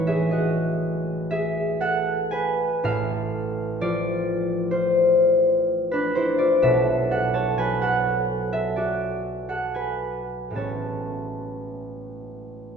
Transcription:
harp
Already playing: A1 A2 E3 D#4 E4 B4 C#5
0.07 G#4 E5
0.31 F#4 D#5
1.31 G#4 E5
1.81 A4 F#5
2.31 B4 G#5
2.84 A1 A2 A4 F5
3.81 F3 F4 D5
4.71 F4 C5
5.91 D4 B4
6.15 E4 C5
6.38 F4 D5
6.62 B1 B2 A4 E5
7.11 A4 F#5
7.34 C#5 A5
7.57 F#3 B4 G#5
7.82 A4 F#5
8.53 A4 E5
8.76 F#4 D5
9.49 A4 F#5
9.74 B4 G#5
10.51 A2 G#3 B3
10.55 A1 C#4 C#5 A5

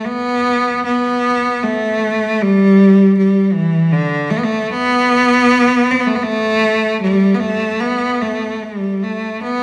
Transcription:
cello
0.05 B3
0.85 B3
1.63 A3
2.42 G3
3.17 G3
3.53 E3
3.92 D3
4.30 A3
4.38 B3
4.44 A3
4.70 B3
5.91 C4
6.00 B3
6.06 A3
6.15 B3
6.22 A3
7.02 G3
7.34 B3
7.40 A3
7.80 B3
8.22 A3
8.62 G#3
8.79 G3
9.03 A3
9.42 B3

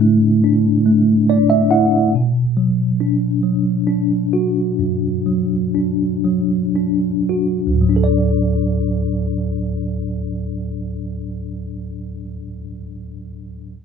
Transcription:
tine electric piano
Already playing: A2 D4 E4
0.00 A3
0.44 D4
0.86 A3
1.30 D4 D5
1.50 E5
1.71 E4 F#5
2.15 B2
2.57 F#3
3.00 D4
3.43 F#3
3.87 D4
4.33 F#4
4.79 F#2
5.26 F#3
5.74 D4
6.24 F#3
6.76 D4
7.29 F#4
7.67 D2
7.74 A2
7.81 F#3
7.89 D4
7.96 A4
8.04 D5

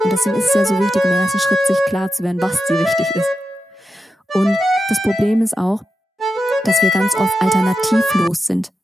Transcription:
accordion
0.00 A4
0.16 B4
0.26 C#5
0.32 B4
0.48 C#5
0.65 A4
0.80 B4
0.94 C#5
2.38 B4
2.54 C#5
2.69 D5
2.85 E5
3.18 C#5
4.30 D5
4.45 E5
4.60 F#5
4.76 G5
5.08 E5
6.20 A4
6.36 B4
6.51 C#5
6.67 E5
7.00 B4
7.15 A4
7.46 A4
7.62 B4
7.78 A4
7.93 C#5
8.09 D5

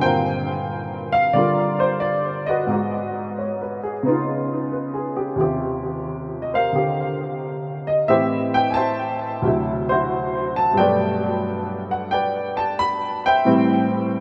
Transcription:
upright piano
Already playing: G2 D3
0.01 A#2 C4 A#4 C5 G5
0.06 F5
1.12 F5
1.33 D3 G3 F4 A#4 D5
1.80 C5
2.00 D5
2.46 F#4 B4 D#5
2.67 G#2 G#3 B3
2.72 F#4
3.39 C#5
3.61 B4
3.83 G#4
4.03 C#3 B3 D#4
4.08 F4
4.72 B4
4.94 G#4
5.17 G4
5.36 D#2 C3 F4
5.41 G4
6.42 D#5
6.54 A#4 C5 F5
6.72 D3 G4
7.87 D#5
8.08 A2 E3 C4 G4 C5 E5
8.54 G5
8.70 G#5 A5
8.76 C5 E5
9.42 D2 C3 F#3
9.47 E4
9.89 E4 F#4 C5
10.56 A5
10.73 G2 F#3
10.77 A3 B4 D5 G5
10.84 B2
11.91 F#5
12.11 B4 D5 G5
12.57 A5
12.79 B5
13.26 C5 E5 G5
13.45 A2 E3 G3 C4

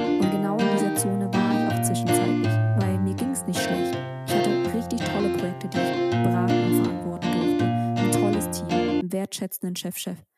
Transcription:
steel-string acoustic guitar
Already playing: F2
0.04 D4 F4
0.22 D#3
0.59 G3 A#3 D#4 G4
0.77 D#4 G4
0.96 A#2
1.33 G3 A#3 D#4 G4
1.50 D#4 G4
1.70 A#2
2.06 D3 A#3 D4 F4
2.25 D4 F4
2.44 A2
2.81 G2
3.18 F2
3.55 D#3 A3 C4 F4
3.74 C4 F4
3.93 C3
4.28 D#3 A3 C4 F4
4.47 C4 F4
4.65 F2
5.00 D#3 A3 C4 F4
5.19 C4 F4
5.38 C3
5.74 D#3 A3 C4 F4
5.93 C4 F4
6.12 A#2
6.48 D3 A#3 D4 F4
6.67 D4 F4
6.84 F2
7.22 D3 A#3 D4 F4
7.41 D4 F4
7.59 A#2
7.96 D3 A#3 D4 F4
8.14 D4 F4
8.33 F2
8.69 D3 A#3 D4 F4
8.88 D4 F4

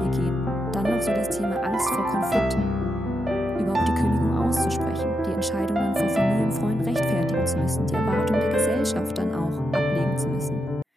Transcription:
grand piano
Already playing: C2 F5
0.05 C3
0.27 F3
0.47 C4
0.67 A4
0.85 F4 D5
1.07 C5 E5
1.30 F4
1.43 F5
1.51 C5
1.56 G5
1.66 A5
1.73 F4 B5
1.80 C6
1.86 D6
1.92 C4 C6
1.98 B5
2.05 A5
2.13 F3 G5
2.22 F5
2.32 C2 E5
2.57 G2
2.81 F3
3.06 B3
3.27 D5
3.31 G4
3.55 F4
3.75 E2 A5
4.00 C3
4.21 E3
4.41 C4
4.57 G4 G5
4.79 E4
4.99 C5
5.18 E4
5.38 C5
5.59 E4
5.76 C4 F5
5.96 E3 D5
6.16 C3 E5
6.39 E3
6.59 C3
6.80 E3
6.96 C3 D5
7.18 E3
7.34 F2 C5
7.58 C3
7.76 D3
7.94 A3 A4
8.12 D4 B4
8.34 A3 D5
8.54 D4 C5
8.77 A3
8.97 D4
9.17 A3
9.37 D3
9.57 C3
9.73 D3 D5
9.98 C3
10.19 D3
10.43 C3
10.67 D3

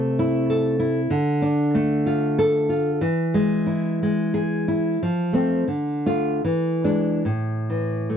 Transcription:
nylon-string guitar
Already playing: C3 A3 C4
0.19 E4
0.50 A4
0.79 E4
1.10 D3
1.42 D4
1.75 A3
2.06 F4
2.39 A4
2.69 F4
3.01 E3
3.34 G#3
3.66 E4
4.03 G#3
4.34 G#4
4.68 E4
5.03 F3
5.33 A3 C4
5.68 D3
6.06 A3 F4
6.44 E3
6.84 G#3 D4
7.25 A2
7.70 E3
8.09 A3

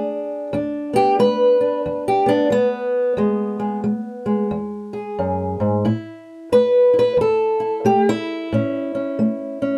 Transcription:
steel-string acoustic guitar
Already playing: G#3 B3 D4 G#4
0.53 E2 D4
0.93 B3 G4
1.19 G#3 B4
1.61 D4
1.86 E2
2.08 G4
2.26 B3 D4
2.50 G#3 B3
3.17 E2 G#3
3.60 G#3
3.84 G#3
4.26 G#3
4.51 E2
4.93 G#4
5.19 F#2
5.60 G#2
5.85 A2 E4
6.52 A3 B4
6.93 E4
6.99 B4
7.17 E2
7.21 A4
7.60 E4
7.85 A3 G4
8.09 E4
8.53 A2 C#4
8.95 C#4
9.19 A3
9.62 C#4

